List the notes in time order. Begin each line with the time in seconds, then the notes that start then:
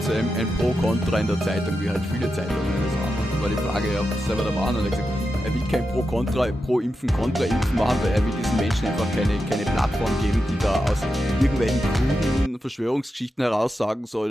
Already playing: F2 F3 G#3 C4 D#4 G5 D#6
0.05 D#3 G4 G#4 D#5, shaker
0.21 F3
0.33 G3, shaker
0.48 F3, low conga, shaker
0.59 F2 D#3 G4 G#4 D#5 F6, high conga, shaker
0.75 F3, high bongo
0.87 G3, shaker
1.02 F3, muted clean electric guitar stroke, high bongo, low conga, shaker
1.14 D#3, muted clean electric guitar stroke, shaker
1.29 F3, muted clean electric guitar stroke, high conga
1.41 G3 G4 G#4 D#5, shaker
1.56 F3, shaker
1.69 D#3, shaker
1.84 F3
1.95 G3, muted clean electric guitar stroke, high bongo, low conga, shaker
2.10 F3, muted clean electric guitar stroke, high conga, shaker
2.22 D#3 G4 G#4 D#5, shaker
2.38 F3
2.48 C2 G3 A#3 C4 D#4 G4 A#4 C5 D#5 A#5 D#6, shaker
2.65 G3, low conga, shaker
2.77 D#3, high conga, shaker
2.92 G3, high bongo
3.03 A#3, shaker
3.18 G3, muted clean electric guitar stroke, high bongo, low conga, shaker
3.30 D#3, muted clean electric guitar stroke, shaker
3.45 G3, muted clean electric guitar stroke, high conga
3.57 A#3 A#4 C5 D#5, shaker
3.73 G3, shaker
3.84 D#3, shaker
4.00 G3
4.11 A#3, muted clean electric guitar stroke, shaker
4.26 G3, muted clean electric guitar stroke, high conga, shaker
4.38 D#3 A#4 C5 D#5, shaker
4.54 G3
4.66 C2 A#3 C6, shaker
4.80 G3, low conga, shaker
4.92 D#3 A#4 C5 F5, high conga, shaker
5.07 G3, high bongo, shaker
5.20 A#3, shaker
5.34 G3, muted clean electric guitar stroke, high bongo, low conga, shaker
5.47 D#3, muted clean electric guitar stroke, shaker
5.61 G3, muted clean electric guitar stroke, high conga, shaker
5.73 A#3 A#4 C5 F5, shaker
5.88 G3, shaker
6.00 D#3, shaker
6.15 G3, shaker
6.27 A#3, muted clean electric guitar stroke, high bongo, low conga, shaker
6.42 D#4, muted clean electric guitar stroke, high conga, shaker
7.08 F2 D#3 F3 G#3 C4 D#4 G4 G5 D#6, kick, closed hi-hat, high conga, shaker
7.23 F3, closed hi-hat, high bongo
7.35 G3 G4 G#4 D#5 F5, open hi-hat, shaker
7.50 F1 F3 G#3 C4 D#4 G5, closed hi-hat, high bongo, low conga, shaker
7.63 D#3, muted clean electric guitar stroke, kick, clap, closed hi-hat, shaker
7.77 F3 G4 G#4 D#5 F5, closed hi-hat, high conga
7.89 F3 G3 G#3 C4 D#4 G4, open hi-hat, shaker
8.04 F2 F3, kick, closed hi-hat, shaker
8.17 D#3 F3 G#3 C4 D#4 G4, muted clean electric guitar stroke, kick, closed hi-hat, shaker
8.32 F3, closed hi-hat
8.43 C2 F3 G3 G#3 C4 D#4 G5, open hi-hat, shaker
8.59 F2 F3 G4 G#4 D#5 F5, closed hi-hat, high conga, shaker
8.71 A#2 D#3, kick, clap, closed hi-hat, shaker
8.85 F3 G#3 C4 D#4 G4 G#4 D#5 F5 G5, closed hi-hat
8.98 F2 G3, open hi-hat, shaker
9.13 F3, muted clean electric guitar stroke, closed hi-hat, low conga, shaker
9.25 F3 G#3 C4 D#4 G4, kick, closed hi-hat, high conga, shaker
9.40 F3, closed hi-hat, high bongo
9.52 G3 G4 G#4 D#5 F5, open hi-hat, shaker
9.66 F1 F3 G#3 C4 D#4 G5, closed hi-hat, high bongo, low conga, shaker
9.79 D#3, muted clean electric guitar stroke, kick, clap, closed hi-hat, shaker
9.93 F3 G4 G#4 D#5 F5, closed hi-hat, high conga
10.06 F3 G3 G#3 C4 D#4 G4, open hi-hat, shaker
10.21 F2 F3, kick, open hi-hat, shaker
10.33 D#3 F3 G#3 C4 D#4 G4, muted clean electric guitar stroke, kick, closed hi-hat, shaker
10.48 F2 F3, closed hi-hat
10.60 F2 F3 G3 G#3 C4 D#4 G5, kick, clap, open hi-hat, high bongo, low conga, shaker
10.74 C2 F3 G4 G#4 D#5 F5, closed hi-hat, high conga, shaker
10.87 D#3, kick, clap, closed hi-hat, shaker
11.02 C2 F3 G3 A#3 C4 D#4 G4 G#4 D#5 F5, closed hi-hat
11.13 A#3 G4 A#4 C5 D#5 A#5, open hi-hat, shaker
11.29 G3, closed hi-hat, low conga, shaker
11.41 C2 D#3 G3 A#3 C4 D#4 G4, kick, closed hi-hat, high conga, shaker
11.56 G3, closed hi-hat, high bongo
11.68 A#3 G4 A#4 C5 D#5, open hi-hat, shaker
11.83 G1 G3 A#3 C4 D#4 G4, closed hi-hat, high bongo, low conga, shaker
11.95 D#3, muted clean electric guitar stroke, kick, clap, closed hi-hat, shaker
12.10 G3 G4 A#4 C5 D#5, closed hi-hat, high conga
12.22 G3 A#3 C4 D#4 G4, open hi-hat, shaker
12.37 C2 G3, kick, closed hi-hat, shaker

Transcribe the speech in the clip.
so ein, ein Pro-Contra in der Zeitung, wie halt viele Zeitungen das haben. Und dann war die Frage, ja, was sollen wir da machen? Und er hat gesagt, er will kein Pro-Contra, Pro-Impfen, Contra-Impfen machen, weil er will diesen Menschen einfach keine, keine Plattform geben, die da aus irgendwelchen kruden Verschwörungsgeschichten heraus sagen soll,